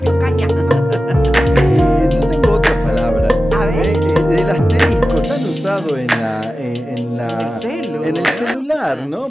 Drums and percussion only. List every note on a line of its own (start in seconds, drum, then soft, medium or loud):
0.06 closed hi-hat medium
0.39 closed hi-hat medium
0.49 closed hi-hat medium
0.71 cross-stick medium
0.71 closed hi-hat medium
0.92 closed hi-hat medium
1.25 closed hi-hat medium
1.36 clap loud
1.47 closed hi-hat medium
1.57 cross-stick loud
1.57 clap medium
1.57 closed hi-hat medium
1.79 closed hi-hat medium
2.11 closed hi-hat medium
2.22 closed hi-hat medium
2.33 closed hi-hat medium
2.44 cross-stick medium
2.44 closed hi-hat medium
2.65 clap loud
2.65 closed hi-hat medium
2.97 closed hi-hat medium
3.30 cross-stick loud
3.30 closed hi-hat medium
3.51 closed hi-hat medium
3.84 closed hi-hat medium
3.95 closed hi-hat medium
4.02 closed hi-hat medium
4.09 closed hi-hat medium
4.16 cross-stick medium
4.16 closed hi-hat medium
4.38 closed hi-hat medium
4.70 closed hi-hat medium
4.81 clap loud
4.92 closed hi-hat medium
5.02 cross-stick loud
5.02 closed hi-hat medium
5.10 closed hi-hat medium
5.17 closed hi-hat medium
5.24 closed hi-hat medium
5.24 crash medium
5.57 closed hi-hat medium
5.67 closed hi-hat medium
5.78 closed hi-hat medium
5.89 closed hi-hat medium
6.10 clap loud
6.10 closed hi-hat medium
6.43 closed hi-hat medium
6.75 closed hi-hat medium
6.97 closed hi-hat medium
7.29 closed hi-hat medium
7.40 closed hi-hat medium
7.61 closed hi-hat medium
7.83 closed hi-hat medium
8.15 closed hi-hat medium
8.26 clap loud
8.37 closed hi-hat medium
8.48 clap medium
8.48 closed hi-hat medium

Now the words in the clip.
De paso cañazo. Eh, yo tengo otra palabra. A ver. Eh, eh, el asterisco, tan usado en la, eh, en la, En el celu, en el ¿no? celular, ¿no?